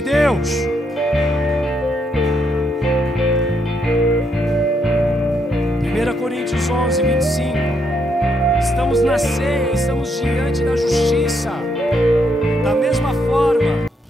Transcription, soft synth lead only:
Already playing: A#4
0.80 C5
0.97 D5
1.82 C5
2.16 A4
2.50 A4
2.84 C5
3.17 C5
3.85 A#4
4.19 D5
5.20 D5
5.45 C5
5.53 A#4
6.55 C5
7.22 D#5
7.90 F5
8.40 F5
8.91 A#4
9.08 D5
9.24 C5
9.91 A#4
10.59 A#4
11.61 A#4
11.78 D5
11.93 A#4
12.27 A4
12.61 C5
13.12 A#4

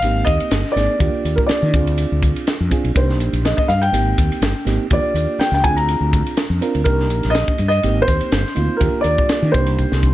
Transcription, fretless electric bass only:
0.02 G#1
0.27 D#2
0.41 muted fretless electric bass stroke
0.52 G1
0.76 G#1
1.00 D#2
1.14 muted fretless electric bass stroke
1.25 D#2
1.50 muted fretless electric bass stroke
1.62 D#3
1.74 D2
2.12 D2
2.61 F2
2.84 B1
2.96 C2
3.19 A#1
3.33 A#1
3.58 muted fretless electric bass stroke
3.69 G2
3.93 G#1
4.18 D#2
4.30 muted fretless electric bass stroke
4.41 G1
4.66 G#1
4.91 D#2
5.03 muted fretless electric bass stroke
5.14 D#2
5.39 muted fretless electric bass stroke
5.52 C#2
5.64 D2
6.01 D2
6.50 F2
6.75 D2
6.86 C2
7.11 A#1
7.25 A#1
7.48 muted fretless electric bass stroke
7.59 G2
7.84 G#1
8.08 D#2
8.21 muted fretless electric bass stroke
8.32 G1
8.57 D2
8.81 D#2
8.93 muted fretless electric bass stroke
9.04 D#2
9.30 muted fretless electric bass stroke
9.42 D#3
9.54 C2
9.92 C2

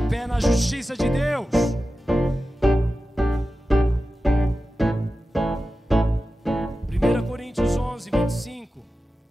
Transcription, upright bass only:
Already playing: A1
0.25 G1
0.32 G#1
0.38 A1
0.46 A#1
1.00 F1
1.54 A#1
2.09 F1
2.63 A#1
3.18 A#1
3.71 A#1
4.26 A#1
4.81 A1
5.36 E1
5.91 A1
6.47 E1
6.82 G1
6.88 G#1
6.96 A1
7.03 A#1
7.58 F1
8.14 A#1

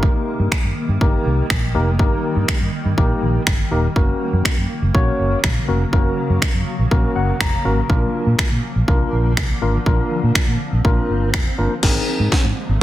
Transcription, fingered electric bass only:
0.40 G2
0.52 muted fingered electric bass stroke
0.64 G2
0.89 G2
1.01 G1
1.26 C2
1.50 A#1
1.75 F1
1.99 G1
2.36 G2
2.48 muted fingered electric bass stroke
2.61 G2
2.85 G2
2.98 A#1
3.22 A#1
3.47 G1
3.71 D#1
3.96 F#1
4.33 F#2
4.45 muted fingered electric bass stroke
4.58 F#2
4.82 F#1
4.95 A#1
5.19 F#1
5.44 A#1
5.69 F1
5.93 F#1
6.30 F#2
6.42 muted fingered electric bass stroke
6.54 F#2
6.79 A#1
6.91 A#1
7.16 F#1
7.41 F1
7.65 G#1
7.90 A#1
8.27 A#2
8.39 muted fingered electric bass stroke
8.51 A#2
8.76 A#1
8.88 C2
9.13 A#1
9.37 C2
9.62 G#1
9.86 A#1
10.23 A#2
10.35 muted fingered electric bass stroke
10.48 A#2
10.72 A#1
10.85 A#1
11.09 G1
11.34 F1
11.58 G1
11.83 G#1
12.20 G#2
12.32 muted fingered electric bass stroke
12.44 G#2
12.69 G#1

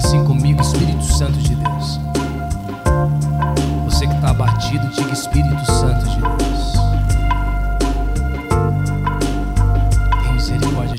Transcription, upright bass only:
0.04 D2
1.09 D2
2.51 G2
2.86 D2
3.92 D2
4.27 A1
4.62 A1
5.33 D2
5.69 G1
6.74 G1
8.15 C2
8.51 G1
9.56 G1
10.48 G1

